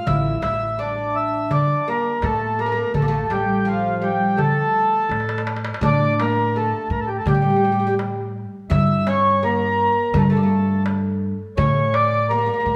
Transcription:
0.07 upright bass A1, oud E4, accordion E5, darbuka dum
0.25 darbuka ka
0.42 upright bass A1, oud E4, accordion E5, darbuka tek
0.79 oud D4, accordion D5
1.16 accordion E5
1.51 oud D4, accordion D5, darbuka dum
1.88 oud A#3, accordion A#4
2.05 darbuka ka
2.22 upright bass A2, oud A3, accordion A4, darbuka tek
2.59 oud A#3, accordion A#4
2.66 oud C#4
2.72 oud A#3
2.77 darbuka ka
2.94 upright bass A1, oud A3, accordion A4, darbuka dum
3.02 oud A#3
3.08 oud A3
3.13 darbuka ka
3.30 upright bass A1, oud G3, accordion G4, darbuka tek
3.65 oud F3, accordion F4, darbuka ka
4.02 oud G3, accordion G4
4.37 oud A3, accordion A4, darbuka dum
4.56 darbuka ka
4.75 darbuka ka
4.93 darbuka ka
5.09 upright bass A2, darbuka tek
5.20 darbuka ka
5.29 darbuka tek
5.38 darbuka ka
5.47 darbuka tek
5.57 darbuka ka
5.65 darbuka tek
5.74 darbuka ka
5.81 upright bass A2, oud D4, darbuka dum
5.85 accordion D5
6.01 darbuka ka
6.20 oud A#3, accordion A#4, darbuka tek
6.55 oud A3, accordion A4, darbuka ka
6.90 upright bass A2, accordion A#4
7.00 accordion A4
7.08 accordion G4, darbuka ka
7.18 accordion A4
7.26 upright bass A2, oud G3, accordion G4, darbuka dum
7.34 oud G3
7.42 oud G3, darbuka ka
7.50 oud G3
7.56 oud G3
7.63 oud G3, darbuka ka
7.72 oud G3
7.80 oud G3
7.87 oud G3
7.99 darbuka tek
8.70 upright bass G2, oud E4, accordion E5, darbuka dum
8.90 darbuka ka
9.07 oud C#4, accordion C#5, darbuka tek
9.42 oud A#3, accordion A#4, darbuka ka
9.97 darbuka ka
10.14 upright bass G2, oud A3, accordion A4, darbuka dum
10.21 accordion A#4
10.30 oud A3, accordion A4, darbuka ka
10.37 oud A#3
10.43 oud A3
10.50 darbuka ka
10.86 darbuka tek
11.57 upright bass A2, oud C#4, accordion C#5, darbuka dum
11.77 darbuka ka
11.94 accordion D5, darbuka tek
12.30 oud A#3, accordion A#4, darbuka ka
12.38 oud A#3
12.46 oud A#3
12.54 oud A#3
12.60 oud A#3
12.66 upright bass A2, oud A#3

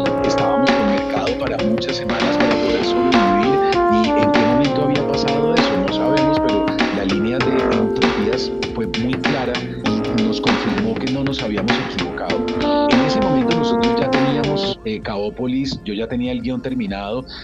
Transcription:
Already playing: trombone C#4
0.04 upright bass A#1, tine electric piano C#4 D#4 C5, kick, closed hi-hat
0.08 tine electric piano G#4
0.24 closed hi-hat
0.38 closed hi-hat
0.67 snare, closed hi-hat
0.88 snare
0.98 kick, open hi-hat
1.16 upright bass G#1, kick
1.27 closed hi-hat
1.47 upright bass A#1, kick
1.58 upright bass A#2, tine electric piano D#3 F4 C5 C#5, closed hi-hat
1.78 kick
1.89 upright bass A#2, closed hi-hat
2.10 snare
2.20 upright bass C2, trombone D4, snare, closed hi-hat
2.40 snare
2.49 upright bass G1, tine electric piano A#3 C4 F4, kick, closed hi-hat, crash
2.53 tine electric piano A4
2.69 closed hi-hat
2.77 trombone G4
2.82 trombone F4, kick, closed hi-hat
3.12 trombone F4, snare, closed hi-hat
3.43 upright bass D2, trombone G4, kick, open hi-hat
3.72 trombone F4, kick, closed hi-hat
4.04 trombone D4, closed hi-hat
4.23 upright bass A#1, kick
4.34 upright bass A1, snare, closed hi-hat
4.64 upright bass B1, trombone C4, closed hi-hat
4.94 upright bass A#1, trombone A#3, tine electric piano C#4 D#4 C5, kick, closed hi-hat
4.98 tine electric piano G#4
5.14 closed hi-hat
5.28 closed hi-hat
5.57 trombone C#4, snare, closed hi-hat
5.88 upright bass C2, trombone D#4, kick, open hi-hat
6.17 closed hi-hat
6.37 kick
6.49 vibraphone C#4, closed hi-hat
6.68 upright bass A#1, kick
6.79 snare, closed hi-hat
7.09 upright bass C#2, vibraphone F4, kick, closed hi-hat
7.39 upright bass G1, tine electric piano A#3 C4 F4, vibraphone G4, kick, closed hi-hat
7.43 tine electric piano A4
7.59 closed hi-hat
7.72 kick, closed hi-hat
8.02 snare, closed hi-hat
8.33 upright bass D2, kick, open hi-hat
8.63 kick, closed hi-hat
8.94 closed hi-hat
9.13 upright bass A#1, kick
9.24 upright bass A1, snare, closed hi-hat
9.55 upright bass B1, closed hi-hat
9.84 upright bass A#1, tine electric piano C4 C#4 D#4, kick, closed hi-hat
9.88 tine electric piano G#4
10.04 closed hi-hat
10.18 closed hi-hat
10.47 snare, closed hi-hat
10.67 snare
10.78 upright bass C2, kick, open hi-hat
10.96 kick
11.07 closed hi-hat
11.27 kick
11.39 closed hi-hat
11.57 upright bass A#1, kick
11.68 snare, closed hi-hat
11.99 upright bass C#2, kick, closed hi-hat
12.28 upright bass G1, tine electric piano A3 C4 F4, kick, closed hi-hat
12.32 tine electric piano A#3 A4
12.48 closed hi-hat
12.61 trombone D4, kick, closed hi-hat
12.91 trombone C4, snare, closed hi-hat
13.22 kick, open hi-hat
13.41 upright bass G1, trombone A#3
13.51 kick, closed hi-hat
13.83 closed hi-hat
14.02 upright bass A#1, trombone C4, kick
14.13 snare, closed hi-hat
14.33 trombone A#3
14.44 trombone G3, closed hi-hat
14.63 upright bass B1

